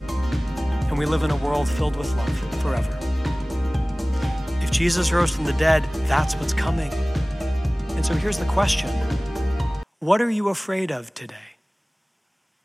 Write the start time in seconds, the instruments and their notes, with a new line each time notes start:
Already playing: ambient pad A#3 D#4 C5, analog polysynth C4 A#4 D#5, analog synth pad C4 G4 D#5
0.09 fm bass C2, synth pluck C6, open hi-hat, shaker
0.23 analog polysynth C4 A#4 D#5, shaker
0.32 kick, snare, closed hi-hat, muted conga, shaker
0.48 closed hi-hat, low conga, shaker
0.56 fm bass C2, synth pluck G5, open hi-hat, muted conga, shaker
0.71 synth pluck G5, high conga, shaker
0.81 kick, closed hi-hat, shaker
0.96 closed hi-hat, muted conga, low conga, shaker
1.05 fm bass C2, analog polysynth C4 A#4 D#5, open hi-hat, low conga, shaker
1.20 cross-stick, muted conga, shaker
1.30 kick, snare, closed hi-hat, shaker
1.45 closed hi-hat
1.54 fm bass C2, cross-stick, open hi-hat, muted conga, shaker
1.69 shaker
1.78 ambient pad A#4, kick, closed hi-hat, muted conga, shaker
1.94 closed hi-hat
2.03 fm bass C2, open hi-hat, shaker
2.18 analog polysynth C4 A#4 D#5, muted conga, shaker
2.28 kick, snare, closed hi-hat, shaker
2.42 cross-stick, closed hi-hat, muted conga, low conga, shaker
2.52 fm bass C2, synth pluck D#5, snare, open hi-hat, shaker
2.66 synth pluck D#5, high conga, shaker
2.77 synth pluck D#5, kick, closed hi-hat, muted conga, shaker
2.92 closed hi-hat, shaker
3.00 fm bass C2, analog polysynth C4 A#4 D#5, open hi-hat, muted conga, shaker
3.16 shaker
3.25 synth pluck A#5, kick, snare, closed hi-hat, shaker
3.40 closed hi-hat, muted conga
3.50 fm bass C2, open hi-hat, shaker
3.65 muted conga, shaker
3.74 synth pluck G5, kick, closed hi-hat, shaker
3.89 closed hi-hat, high conga
3.99 fm bass C2, open hi-hat, muted conga, shaker
4.13 analog polysynth C4 A#4 D#5, closed hi-hat, shaker
4.23 synth pluck G5, kick, snare, closed hi-hat, muted conga, shaker
4.38 closed hi-hat, low conga, shaker
4.48 fm bass C2, open hi-hat, shaker
4.62 muted conga, high conga, shaker
4.72 kick, closed hi-hat, shaker
4.86 closed hi-hat, muted conga, low conga, shaker
4.96 fm bass C2, analog polysynth C4 A#4 D#5, open hi-hat, low conga, shaker
5.10 cross-stick, shaker
5.21 kick, snare, closed hi-hat, muted conga, shaker
5.36 closed hi-hat
5.45 fm bass C2, analog polysynth A#3 G4 D#5, cross-stick, open hi-hat, muted conga, shaker
5.60 shaker
5.69 ambient pad G3 D#4, analog synth pad D#4, synth pluck A#5, kick, closed hi-hat, muted conga, shaker
5.84 closed hi-hat
5.92 fm bass C2, analog synth pad F5, open hi-hat, muted conga, shaker
5.97 analog synth pad A#4
6.08 analog polysynth A#3 G4 D#5, shaker
6.18 synth pluck G5, kick, snare, closed hi-hat, shaker
6.33 cross-stick, closed hi-hat, muted conga, low conga, shaker
6.43 fm bass C2, snare, open hi-hat, shaker
6.57 muted conga, high conga, shaker
6.67 synth pluck F5, kick, closed hi-hat, shaker
6.82 closed hi-hat, shaker
6.90 fm bass C2, analog polysynth A#3 G4 D#5, synth pluck D#5, analog synth pad G5, open hi-hat, muted conga, shaker
7.07 shaker
7.16 kick, snare, closed hi-hat, muted conga, shaker
7.31 closed hi-hat
7.40 fm bass C2, synth pluck D#5, open hi-hat, shaker
7.54 muted conga, shaker
7.65 kick, closed hi-hat, shaker
7.79 closed hi-hat, muted conga, high conga
7.89 fm bass C2, open hi-hat, shaker
8.03 analog polysynth A#3 G4 D#5, shaker
8.13 kick, snare, closed hi-hat, muted conga, shaker
8.28 closed hi-hat, low conga, shaker
8.38 fm bass C2, open hi-hat, muted conga, shaker
8.52 high conga, shaker
8.62 kick, closed hi-hat, shaker
8.77 closed hi-hat, muted conga, low conga, shaker
8.86 fm bass C2, analog polysynth A#3 G4 D#5, open hi-hat, low conga, shaker
9.01 cross-stick, muted conga, shaker
9.11 kick, snare, closed hi-hat, shaker
9.26 closed hi-hat
9.36 fm bass C2, cross-stick, open hi-hat, muted conga, shaker
9.50 shaker
9.60 ambient pad C5, synth pluck A#5, kick, closed hi-hat, muted conga, shaker
9.75 closed hi-hat